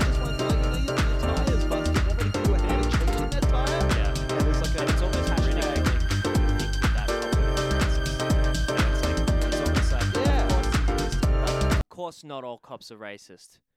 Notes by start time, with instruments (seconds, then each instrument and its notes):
Already playing: fm bass C2, grand piano C3 C4 D#4 G4 A4 D5, string section F6
0.00 kick, snare, clap, closed hi-hat, shaker
0.15 closed hi-hat
0.25 fm bass G1, shaker
0.39 grand piano C3 C4 D#4 G4 A4 D#5, snare, closed hi-hat
0.50 grand piano C3 C4 D#4 G4 A4 D5, kick, closed hi-hat, shaker
0.64 snare, closed hi-hat
0.74 fm bass A1, shaker
0.88 grand piano C3 C4 D#4 G4 A4 D5, closed hi-hat
0.98 kick, snare, clap, closed hi-hat, shaker
1.12 snare
1.23 fm bass D#2, grand piano C4 D#4 G4 A4 D5, shaker
1.37 fm bass A1, closed hi-hat
1.47 fm bass D#2, grand piano D#3 A#3 D#4 F4 G4 D5, kick, closed hi-hat, open hi-hat
1.61 closed hi-hat
1.72 grand piano D#3 A#3 D#4 F4 G4 D5, shaker
1.86 fm bass D#2, closed hi-hat
1.96 kick, snare, clap, closed hi-hat, shaker
2.10 closed hi-hat
2.20 fm bass G2, clap, shaker
2.34 grand piano G2 A#3 F4 G4 A4 C5, snare, closed hi-hat
2.45 grand piano G2 A#3 F4 G4 A4 G5, kick, closed hi-hat, shaker
2.59 closed hi-hat
2.69 fm bass A#1, grand piano G2 A#3 F4 G4 A4 G5, shaker
2.83 snare, closed hi-hat
2.93 kick, snare, clap, closed hi-hat, shaker
3.01 snare, shaker
3.08 grand piano G2 A#3 F4 G4 A4 F5, snare, closed hi-hat, shaker
3.13 snare, shaker
3.18 fm bass G1, shaker
3.32 fm bass F1, closed hi-hat
3.42 fm bass C2, grand piano C3 C4 D#4 G4 A4 D5, string section G6, kick, closed hi-hat, shaker
3.67 grand piano C3 C4 D#4 G4 A4 D5, open hi-hat, shaker
3.81 fm bass C2, snare, closed hi-hat
3.91 kick, snare, clap, closed hi-hat, shaker
4.05 closed hi-hat
4.16 fm bass G1, open hi-hat, shaker
4.29 grand piano C3 C4 D#4 G4 A4 D#5, snare, closed hi-hat
4.40 grand piano C3 C4 D#4 G4 A4 D5, kick, closed hi-hat, shaker
4.54 snare, closed hi-hat
4.64 fm bass A1, open hi-hat, shaker
4.78 grand piano C3 C4 D#4 G4 A4 D5, closed hi-hat
4.88 kick, snare, clap, closed hi-hat, shaker
5.03 snare
5.13 fm bass D#2, grand piano C4 D#4 G4 A4 D5, open hi-hat, shaker
5.27 fm bass A1, closed hi-hat
5.38 fm bass D#2, grand piano D#3 A#3 D#4 F4 G4 D5, kick, closed hi-hat, open hi-hat
5.51 closed hi-hat
5.62 grand piano D#3 A#3 D#4 F4 G4 D5, open hi-hat, shaker
5.76 fm bass D#2, closed hi-hat
5.86 kick, snare, clap, closed hi-hat, shaker
6.00 closed hi-hat
6.10 fm bass G2, clap, open hi-hat, shaker
6.25 grand piano G2 A#3 F4 G4 A4 C5, snare, closed hi-hat
6.35 grand piano G2 A#3 F4 G4 A4 G5, kick, closed hi-hat, shaker
6.49 fm bass G2, closed hi-hat
6.59 fm bass G1, open hi-hat, shaker
6.73 snare, closed hi-hat
6.83 kick, snare, clap, closed hi-hat, shaker
6.98 fm bass F1, snare, closed hi-hat
7.08 grand piano A#3 F4 G4 A4 D5, open hi-hat, shaker
7.22 closed hi-hat
7.33 fm bass C2, grand piano C3 C4 D#4 G4 A4 D5, kick, closed hi-hat, shaker
7.57 grand piano C3 C4 D#4 G4 A4 D5, open hi-hat, shaker
7.71 fm bass C2, snare, closed hi-hat
7.81 kick, snare, clap, closed hi-hat, shaker
7.95 closed hi-hat
8.06 fm bass G1, open hi-hat, shaker
8.20 grand piano C3 C4 D#4 G4 A4 D#5, snare, closed hi-hat
8.30 grand piano C3 C4 D#4 G4 A4 D5, kick, closed hi-hat, shaker
8.44 snare, closed hi-hat
8.55 fm bass A1, open hi-hat, shaker
8.68 grand piano C3 C4 D#4 G4 A4 D5, closed hi-hat
8.78 kick, snare, clap, closed hi-hat, shaker
8.93 snare
9.03 fm bass D#2, grand piano C4 D#4 G4 A4 D5, snare, open hi-hat, shaker
9.17 fm bass A1, closed hi-hat
9.28 fm bass D#2, grand piano D#3 A#3 D#4 F4 G4 D5, kick, closed hi-hat, shaker
9.42 snare, closed hi-hat, shaker
9.52 grand piano D#3 A#3 D#4 F4 G4 D5, snare, open hi-hat
9.66 fm bass D#2, closed hi-hat, shaker
9.76 kick, snare, clap, closed hi-hat, shaker
9.90 snare, closed hi-hat
10.00 fm bass G2, clap, open hi-hat, shaker
10.15 grand piano G2 A#3 F4 G4 A4 C5, closed hi-hat
10.25 grand piano G2 A#3 F4 G4 A4 G5, kick, closed hi-hat, shaker
10.39 snare, closed hi-hat
10.50 fm bass A#1, grand piano G2 A#3 F4 G4 A4 G5, kick, snare, open hi-hat, shaker
10.63 snare, closed hi-hat
10.73 kick, snare, clap, closed hi-hat, shaker
10.88 grand piano G2 A#3 F4 G4 A4 F5, snare, closed hi-hat
10.98 fm bass G1, open hi-hat, shaker
11.12 fm bass F1, snare, closed hi-hat
11.23 fm bass C2, grand piano C3 C4 D#4 G4 A4 D5, string section F6, kick, closed hi-hat, shaker
11.47 grand piano C3 C4 D#4 G4 A4 D5, open hi-hat, shaker
11.61 fm bass C2, snare, closed hi-hat
11.71 kick, snare, clap, closed hi-hat, shaker